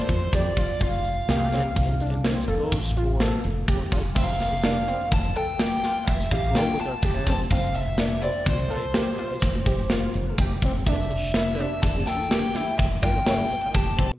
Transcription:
0.00 0.18 A4 medium
0.00 0.36 C5 medium
0.09 0.29 F2 medium
0.09 kick medium
0.09 closed hi-hat medium
0.33 0.52 F2 medium
0.33 0.50 G4 medium
0.33 0.83 D5 medium
0.33 kick loud
0.33 closed hi-hat medium
0.57 0.67 F1 medium
0.57 0.73 F4 medium
0.57 kick medium
0.57 closed hi-hat medium
0.81 1.20 F1 medium
0.81 1.13 F4 medium
0.81 3.65 F5 medium
0.81 kick loud
0.81 closed hi-hat medium
1.04 closed hi-hat medium
1.28 1.67 C2 medium
1.28 1.45 G4 medium
1.28 snare medium
1.28 closed hi-hat medium
1.52 1.85 C4 medium
1.52 snare soft
1.52 closed hi-hat medium
1.76 2.35 C2 medium
1.76 kick medium
1.76 closed hi-hat medium
2.00 2.17 D4 medium
2.00 closed hi-hat soft
2.24 2.41 C4 medium
2.24 snare medium
2.24 closed hi-hat medium
2.48 2.58 F1 medium
2.48 2.79 A4 medium
2.48 closed hi-hat medium
2.72 3.31 A1 medium
2.72 kick medium
2.72 closed hi-hat medium
2.97 3.13 F4 medium
2.97 closed hi-hat medium
3.20 3.52 A4 medium
3.20 snare medium
3.20 closed hi-hat medium
3.44 3.64 F1 medium
3.44 closed hi-hat medium
3.68 3.78 F1 medium
3.68 3.84 G4 medium
3.68 kick loud
3.68 closed hi-hat medium
3.92 4.12 F1 medium
3.92 4.08 F4 medium
3.92 kick medium
3.92 closed hi-hat medium
4.15 4.94 F1 medium
4.15 4.47 C4 loud
4.15 5.16 F5 medium
4.15 kick medium
4.15 crash medium
4.40 snare soft
4.40 closed hi-hat medium
4.64 4.80 D4 medium
4.64 snare loud
4.64 closed hi-hat medium
4.88 5.19 C4 medium
4.88 closed hi-hat soft
5.11 5.31 F1 medium
5.11 5.35 A5 medium
5.11 kick loud
5.11 closed hi-hat medium
5.36 5.52 A4 medium
5.36 6.04 G5 medium
5.36 closed hi-hat soft
5.59 5.76 G4 medium
5.59 snare medium
5.59 closed hi-hat medium
5.84 6.16 F4 medium
5.84 snare soft
5.84 closed hi-hat medium
6.07 6.27 F1 medium
6.07 6.31 E5 medium
6.07 kick loud
6.07 closed hi-hat medium
6.31 6.51 A1 medium
6.31 6.48 G4 medium
6.31 6.57 F5 medium
6.31 kick medium
6.31 closed hi-hat medium
6.55 6.87 F4 medium
6.55 6.80 G5 medium
6.55 snare medium
6.55 closed hi-hat medium
6.79 7.54 A5 medium
6.79 closed hi-hat medium
7.02 7.22 F1 medium
7.02 7.20 G4 medium
7.02 kick loud
7.02 closed hi-hat medium
7.26 7.46 F1 medium
7.26 7.43 C4 medium
7.26 kick medium
7.26 snare soft
7.26 closed hi-hat medium
7.50 8.29 F1 medium
7.50 7.83 C4 medium
7.50 7.75 F5 medium
7.50 kick loud
7.50 closed hi-hat medium
7.74 8.22 E5 medium
7.74 closed hi-hat medium
7.98 8.15 D4 medium
7.98 snare loud
7.98 closed hi-hat medium
8.22 8.54 C4 medium
8.22 8.48 D5 medium
8.22 closed hi-hat medium
8.46 8.66 C2 medium
8.46 10.35 C5 medium
8.46 kick loud
8.46 closed hi-hat medium
8.70 8.86 A4 medium
8.70 closed hi-hat medium
8.94 9.10 G4 medium
8.94 snare loud
8.94 closed hi-hat medium
9.18 9.50 F4 medium
9.18 closed hi-hat medium
9.42 9.62 F1 loud
9.42 kick loud
9.42 snare soft
9.42 closed hi-hat medium
9.66 10.06 F1 medium
9.66 9.82 G4 medium
9.66 kick medium
9.66 closed hi-hat medium
9.90 10.23 F4 medium
9.90 snare medium
9.90 closed hi-hat medium
10.14 10.35 F1 medium
10.14 closed hi-hat medium
10.38 10.58 F1 loud
10.38 10.55 G4 medium
10.38 kick loud
10.38 closed hi-hat medium
10.62 10.82 F1 loud
10.62 10.80 C4 medium
10.62 kick medium
10.62 closed hi-hat medium
10.86 11.65 F1 medium
10.86 11.19 D4 loud
10.86 11.86 E5 medium
10.86 kick loud
10.86 closed hi-hat medium
11.11 closed hi-hat medium
11.34 11.52 E4 medium
11.34 snare medium
11.34 closed hi-hat medium
11.59 11.91 D4 medium
11.59 closed hi-hat medium
11.82 12.03 F1 medium
11.82 12.07 A5 loud
11.82 kick loud
11.82 snare soft
11.82 closed hi-hat medium
12.07 12.23 A4 medium
12.07 12.81 G5 loud
12.07 snare soft
12.07 closed hi-hat medium
12.31 12.47 G4 medium
12.31 snare loud
12.31 closed hi-hat medium
12.55 12.87 E4 medium
12.55 snare soft
12.55 closed hi-hat medium
12.78 12.99 F1 medium
12.78 12.85 E5 medium
12.78 kick loud
12.78 closed hi-hat medium
13.02 13.22 G1 medium
13.02 13.19 F4 medium
13.02 13.75 G5 loud
13.02 kick medium
13.02 closed hi-hat medium
13.27 13.59 E4 medium
13.27 snare medium
13.27 closed hi-hat medium
13.51 closed hi-hat medium
13.74 13.95 F1 medium
13.74 13.91 G4 medium
13.74 14.12 A5 medium
13.74 kick loud
13.74 closed hi-hat medium
13.98 14.12 F1 medium
13.98 14.12 C4 medium
13.98 kick medium
13.98 closed hi-hat medium

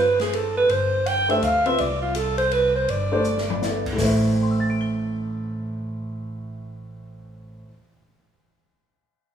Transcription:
0.00 0.65 G1 medium
0.00 0.20 B4 medium
0.19 0.36 G#4 medium
0.19 snare soft
0.19 ride soft
0.33 0.57 A4 medium
0.33 ride medium
0.57 0.73 B4 medium
0.69 1.38 G1 medium
0.69 1.09 C5 medium
0.69 ride soft
1.06 1.30 G5 loud
1.06 ride medium
1.28 1.40 A3 medium
1.28 1.41 D4 medium
1.28 1.41 G4 medium
1.28 1.41 C5 medium
1.28 1.46 E5 medium
1.28 ride soft
1.42 1.76 D2 medium
1.42 1.67 F5 medium
1.42 hi-hat pedal medium
1.42 ride medium
1.66 1.77 C4 medium
1.66 1.78 F4 medium
1.66 1.78 B4 medium
1.66 1.81 E5 medium
1.66 1.78 E5 medium
1.66 ride soft
1.78 2.85 C2 medium
1.78 2.01 D5 medium
1.78 ride medium
2.02 2.18 F4 medium
2.15 2.38 A4 medium
2.15 hi-hat pedal soft
2.15 ride medium
2.38 2.54 C5 medium
2.38 ride soft
2.51 2.75 B4 medium
2.51 ride medium
2.76 2.92 C5 medium
2.88 3.94 G1 medium
2.88 3.92 D5 medium
2.88 ride medium
3.12 3.23 A3 medium
3.12 3.23 D4 medium
3.12 3.24 G4 medium
3.12 3.24 C5 medium
3.24 hi-hat pedal medium
3.38 snare soft
3.50 floor tom medium
3.61 3.82 B3 soft
3.61 3.83 E4 soft
3.61 3.83 A4 soft
3.61 3.83 D5 medium
3.61 snare soft
3.61 hi-hat pedal medium
3.85 kick medium
3.85 crash medium
3.93 7.64 A2 medium
3.93 7.66 A3 medium
3.98 7.63 A1 medium
3.98 7.67 E4 medium
3.98 7.69 C5 medium
3.98 kick medium
3.98 snare medium
3.98 open hi-hat medium
4.05 7.70 E5 medium
4.35 7.63 G5 soft
4.43 7.67 C6 soft
4.51 7.71 E6 soft
4.60 7.76 A6 soft
4.70 7.81 D7 soft
4.81 7.86 G7 soft

